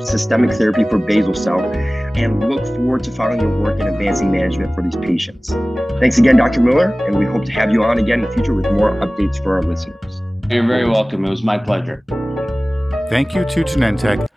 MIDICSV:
0, 0, Header, 1, 4, 480
1, 0, Start_track
1, 0, Tempo, 413508
1, 115, Time_signature, 4, 2, 24, 8
1, 16558, End_track
2, 0, Start_track
2, 0, Title_t, "Upright piano"
2, 0, Program_c, 0, 0
2, 0, Note_on_c, 0, 71, 65
2, 86, Note_on_c, 0, 73, 71
2, 123, Note_on_c, 0, 66, 55
2, 159, Note_off_c, 0, 73, 0
2, 362, Note_off_c, 0, 71, 0
2, 379, Note_on_c, 0, 71, 79
2, 428, Note_on_c, 0, 51, 71
2, 429, Note_off_c, 0, 66, 0
2, 438, Note_on_c, 0, 56, 66
2, 442, Note_on_c, 0, 59, 64
2, 446, Note_on_c, 0, 66, 83
2, 548, Note_on_c, 0, 73, 85
2, 559, Note_off_c, 0, 71, 0
2, 580, Note_off_c, 0, 51, 0
2, 585, Note_off_c, 0, 56, 0
2, 587, Note_off_c, 0, 59, 0
2, 589, Note_off_c, 0, 66, 0
2, 853, Note_on_c, 0, 75, 98
2, 859, Note_off_c, 0, 73, 0
2, 903, Note_on_c, 0, 71, 66
2, 911, Note_on_c, 0, 66, 62
2, 1329, Note_off_c, 0, 71, 0
2, 1346, Note_on_c, 0, 71, 83
2, 1375, Note_off_c, 0, 75, 0
2, 1382, Note_off_c, 0, 66, 0
2, 1399, Note_on_c, 0, 63, 60
2, 1400, Note_on_c, 0, 66, 63
2, 1558, Note_off_c, 0, 66, 0
2, 1563, Note_on_c, 0, 51, 62
2, 1570, Note_on_c, 0, 56, 58
2, 1573, Note_on_c, 0, 59, 51
2, 1575, Note_on_c, 0, 66, 69
2, 1837, Note_on_c, 0, 75, 90
2, 1861, Note_off_c, 0, 71, 0
2, 1893, Note_on_c, 0, 71, 71
2, 1897, Note_on_c, 0, 68, 68
2, 1998, Note_off_c, 0, 63, 0
2, 2040, Note_off_c, 0, 51, 0
2, 2043, Note_off_c, 0, 56, 0
2, 2045, Note_off_c, 0, 59, 0
2, 2046, Note_off_c, 0, 66, 0
2, 2455, Note_off_c, 0, 75, 0
2, 2520, Note_on_c, 0, 51, 59
2, 2522, Note_on_c, 0, 59, 60
2, 2526, Note_on_c, 0, 61, 53
2, 2526, Note_on_c, 0, 65, 68
2, 2794, Note_off_c, 0, 71, 0
2, 2795, Note_off_c, 0, 68, 0
2, 2797, Note_off_c, 0, 51, 0
2, 2797, Note_on_c, 0, 73, 87
2, 2798, Note_off_c, 0, 59, 0
2, 2800, Note_off_c, 0, 65, 0
2, 2801, Note_off_c, 0, 61, 0
2, 2976, Note_on_c, 0, 71, 79
2, 2987, Note_off_c, 0, 73, 0
2, 3027, Note_on_c, 0, 65, 60
2, 3029, Note_on_c, 0, 63, 57
2, 3730, Note_off_c, 0, 71, 0
2, 3753, Note_on_c, 0, 75, 87
2, 3925, Note_off_c, 0, 65, 0
2, 3927, Note_off_c, 0, 63, 0
2, 3929, Note_on_c, 0, 70, 88
2, 3946, Note_off_c, 0, 75, 0
2, 3979, Note_on_c, 0, 64, 58
2, 3985, Note_on_c, 0, 61, 58
2, 4231, Note_off_c, 0, 70, 0
2, 4236, Note_on_c, 0, 73, 90
2, 4294, Note_off_c, 0, 73, 0
2, 4414, Note_on_c, 0, 75, 100
2, 4723, Note_on_c, 0, 77, 97
2, 4741, Note_off_c, 0, 61, 0
2, 4745, Note_off_c, 0, 75, 0
2, 4752, Note_on_c, 0, 51, 68
2, 4753, Note_on_c, 0, 59, 64
2, 4758, Note_on_c, 0, 61, 67
2, 4763, Note_on_c, 0, 65, 80
2, 4763, Note_on_c, 0, 68, 66
2, 4763, Note_on_c, 0, 71, 61
2, 4881, Note_off_c, 0, 64, 0
2, 5365, Note_off_c, 0, 51, 0
2, 5366, Note_off_c, 0, 59, 0
2, 5369, Note_off_c, 0, 61, 0
2, 5371, Note_off_c, 0, 65, 0
2, 5649, Note_off_c, 0, 77, 0
2, 5669, Note_off_c, 0, 68, 0
2, 5669, Note_off_c, 0, 71, 0
2, 5714, Note_on_c, 0, 52, 66
2, 5717, Note_on_c, 0, 56, 59
2, 5720, Note_on_c, 0, 66, 75
2, 5725, Note_on_c, 0, 58, 55
2, 5863, Note_off_c, 0, 52, 0
2, 5865, Note_off_c, 0, 56, 0
2, 5867, Note_off_c, 0, 66, 0
2, 5869, Note_off_c, 0, 58, 0
2, 6365, Note_on_c, 0, 52, 58
2, 6371, Note_on_c, 0, 56, 54
2, 6385, Note_on_c, 0, 58, 56
2, 6385, Note_on_c, 0, 66, 64
2, 6402, Note_on_c, 0, 70, 83
2, 6640, Note_off_c, 0, 52, 0
2, 6643, Note_off_c, 0, 56, 0
2, 6650, Note_off_c, 0, 58, 0
2, 6650, Note_off_c, 0, 66, 0
2, 6663, Note_off_c, 0, 70, 0
2, 6681, Note_on_c, 0, 70, 59
2, 6694, Note_on_c, 0, 73, 86
2, 7155, Note_on_c, 0, 52, 61
2, 7162, Note_on_c, 0, 56, 55
2, 7167, Note_on_c, 0, 58, 55
2, 7179, Note_on_c, 0, 61, 70
2, 7341, Note_on_c, 0, 76, 97
2, 7350, Note_off_c, 0, 73, 0
2, 7588, Note_off_c, 0, 70, 0
2, 7767, Note_off_c, 0, 52, 0
2, 7771, Note_off_c, 0, 56, 0
2, 7774, Note_off_c, 0, 58, 0
2, 7777, Note_off_c, 0, 76, 0
2, 7779, Note_off_c, 0, 61, 0
2, 7839, Note_on_c, 0, 75, 85
2, 7842, Note_on_c, 0, 69, 59
2, 8114, Note_on_c, 0, 73, 92
2, 8137, Note_off_c, 0, 75, 0
2, 8275, Note_on_c, 0, 51, 54
2, 8277, Note_off_c, 0, 69, 0
2, 8281, Note_on_c, 0, 59, 52
2, 8295, Note_on_c, 0, 69, 68
2, 8296, Note_on_c, 0, 61, 53
2, 8556, Note_off_c, 0, 51, 0
2, 8558, Note_off_c, 0, 73, 0
2, 8559, Note_off_c, 0, 59, 0
2, 8566, Note_off_c, 0, 61, 0
2, 8566, Note_off_c, 0, 69, 0
2, 8769, Note_on_c, 0, 75, 84
2, 8777, Note_on_c, 0, 69, 62
2, 9052, Note_off_c, 0, 75, 0
2, 9079, Note_on_c, 0, 73, 96
2, 9549, Note_on_c, 0, 71, 84
2, 9568, Note_off_c, 0, 73, 0
2, 9681, Note_off_c, 0, 69, 0
2, 9723, Note_on_c, 0, 70, 75
2, 9724, Note_off_c, 0, 71, 0
2, 9738, Note_on_c, 0, 64, 53
2, 10027, Note_on_c, 0, 73, 100
2, 10033, Note_off_c, 0, 70, 0
2, 10050, Note_on_c, 0, 70, 57
2, 10191, Note_off_c, 0, 64, 0
2, 10203, Note_on_c, 0, 54, 59
2, 10208, Note_on_c, 0, 64, 47
2, 10211, Note_on_c, 0, 58, 48
2, 10217, Note_on_c, 0, 68, 56
2, 10480, Note_off_c, 0, 54, 0
2, 10482, Note_off_c, 0, 64, 0
2, 10484, Note_off_c, 0, 58, 0
2, 10487, Note_off_c, 0, 68, 0
2, 11902, Note_off_c, 0, 73, 0
2, 11913, Note_off_c, 0, 70, 0
2, 12433, Note_on_c, 0, 54, 69
2, 12447, Note_on_c, 0, 58, 55
2, 12447, Note_on_c, 0, 64, 60
2, 12452, Note_on_c, 0, 68, 72
2, 12584, Note_off_c, 0, 54, 0
2, 12590, Note_off_c, 0, 64, 0
2, 12591, Note_off_c, 0, 58, 0
2, 12593, Note_off_c, 0, 68, 0
2, 14046, Note_on_c, 0, 51, 63
2, 14054, Note_on_c, 0, 59, 55
2, 14057, Note_on_c, 0, 61, 54
2, 14059, Note_on_c, 0, 69, 60
2, 14320, Note_off_c, 0, 51, 0
2, 14324, Note_off_c, 0, 59, 0
2, 14326, Note_off_c, 0, 61, 0
2, 14327, Note_off_c, 0, 69, 0
2, 14349, Note_on_c, 0, 69, 54
2, 14354, Note_on_c, 0, 73, 75
2, 15002, Note_on_c, 0, 75, 87
2, 15019, Note_off_c, 0, 73, 0
2, 15260, Note_off_c, 0, 69, 0
2, 15487, Note_on_c, 0, 74, 81
2, 15492, Note_off_c, 0, 75, 0
2, 15500, Note_on_c, 0, 69, 58
2, 15800, Note_off_c, 0, 74, 0
2, 15809, Note_on_c, 0, 72, 79
2, 16243, Note_off_c, 0, 72, 0
2, 16267, Note_on_c, 0, 51, 69
2, 16271, Note_on_c, 0, 57, 67
2, 16273, Note_on_c, 0, 60, 60
2, 16278, Note_on_c, 0, 66, 80
2, 16399, Note_off_c, 0, 69, 0
2, 16418, Note_off_c, 0, 51, 0
2, 16420, Note_off_c, 0, 57, 0
2, 16421, Note_off_c, 0, 60, 0
2, 16423, Note_off_c, 0, 66, 0
2, 16455, Note_on_c, 0, 74, 78
2, 16466, Note_on_c, 0, 69, 57
2, 16558, Note_off_c, 0, 69, 0
2, 16558, Note_off_c, 0, 74, 0
2, 16558, End_track
3, 0, Start_track
3, 0, Title_t, "Upright bass"
3, 0, Program_c, 1, 32
3, 103, Note_on_c, 1, 44, 89
3, 565, Note_off_c, 1, 44, 0
3, 572, Note_on_c, 1, 42, 86
3, 1049, Note_off_c, 1, 42, 0
3, 1057, Note_on_c, 1, 40, 83
3, 1532, Note_off_c, 1, 40, 0
3, 1550, Note_on_c, 1, 39, 82
3, 2009, Note_off_c, 1, 39, 0
3, 2016, Note_on_c, 1, 37, 88
3, 2484, Note_off_c, 1, 37, 0
3, 2491, Note_on_c, 1, 32, 94
3, 2791, Note_off_c, 1, 32, 0
3, 2987, Note_on_c, 1, 34, 82
3, 3457, Note_off_c, 1, 34, 0
3, 3476, Note_on_c, 1, 35, 83
3, 3942, Note_off_c, 1, 35, 0
3, 3947, Note_on_c, 1, 30, 93
3, 4417, Note_off_c, 1, 30, 0
3, 4433, Note_on_c, 1, 34, 87
3, 4901, Note_off_c, 1, 34, 0
3, 4906, Note_on_c, 1, 37, 75
3, 5377, Note_off_c, 1, 37, 0
3, 5393, Note_on_c, 1, 39, 74
3, 5861, Note_off_c, 1, 39, 0
3, 5875, Note_on_c, 1, 42, 81
3, 6164, Note_off_c, 1, 42, 0
3, 6356, Note_on_c, 1, 39, 79
3, 6823, Note_off_c, 1, 39, 0
3, 6839, Note_on_c, 1, 37, 83
3, 7304, Note_off_c, 1, 37, 0
3, 7314, Note_on_c, 1, 34, 81
3, 7782, Note_off_c, 1, 34, 0
3, 7796, Note_on_c, 1, 35, 83
3, 8263, Note_off_c, 1, 35, 0
3, 8276, Note_on_c, 1, 36, 86
3, 8743, Note_off_c, 1, 36, 0
3, 8752, Note_on_c, 1, 37, 76
3, 9221, Note_off_c, 1, 37, 0
3, 9240, Note_on_c, 1, 35, 81
3, 9705, Note_off_c, 1, 35, 0
3, 9719, Note_on_c, 1, 30, 91
3, 10185, Note_off_c, 1, 30, 0
3, 10198, Note_on_c, 1, 34, 87
3, 10487, Note_off_c, 1, 34, 0
3, 10676, Note_on_c, 1, 37, 77
3, 11143, Note_off_c, 1, 37, 0
3, 11167, Note_on_c, 1, 40, 86
3, 11452, Note_off_c, 1, 40, 0
3, 11635, Note_on_c, 1, 42, 90
3, 12102, Note_off_c, 1, 42, 0
3, 12107, Note_on_c, 1, 44, 84
3, 12578, Note_off_c, 1, 44, 0
3, 12595, Note_on_c, 1, 49, 77
3, 13062, Note_off_c, 1, 49, 0
3, 13073, Note_on_c, 1, 46, 80
3, 13540, Note_off_c, 1, 46, 0
3, 13551, Note_on_c, 1, 47, 91
3, 13842, Note_off_c, 1, 47, 0
3, 14027, Note_on_c, 1, 35, 79
3, 14483, Note_off_c, 1, 35, 0
3, 14490, Note_on_c, 1, 37, 82
3, 14968, Note_off_c, 1, 37, 0
3, 14982, Note_on_c, 1, 39, 79
3, 15453, Note_off_c, 1, 39, 0
3, 15473, Note_on_c, 1, 36, 86
3, 15938, Note_off_c, 1, 36, 0
3, 15956, Note_on_c, 1, 35, 85
3, 16420, Note_off_c, 1, 35, 0
3, 16438, Note_on_c, 1, 33, 81
3, 16558, Note_off_c, 1, 33, 0
3, 16558, End_track
4, 0, Start_track
4, 0, Title_t, "Muted upright bass strokes"
4, 2830, Note_on_c, 9, 29, 37
4, 2946, Note_off_c, 9, 29, 0
4, 6200, Note_on_c, 9, 29, 35
4, 6316, Note_off_c, 9, 29, 0
4, 10515, Note_on_c, 9, 29, 38
4, 10631, Note_off_c, 9, 29, 0
4, 11478, Note_on_c, 9, 29, 37
4, 11594, Note_off_c, 9, 29, 0
4, 13864, Note_on_c, 9, 29, 37
4, 13980, Note_off_c, 9, 29, 0
4, 16558, End_track
0, 0, End_of_file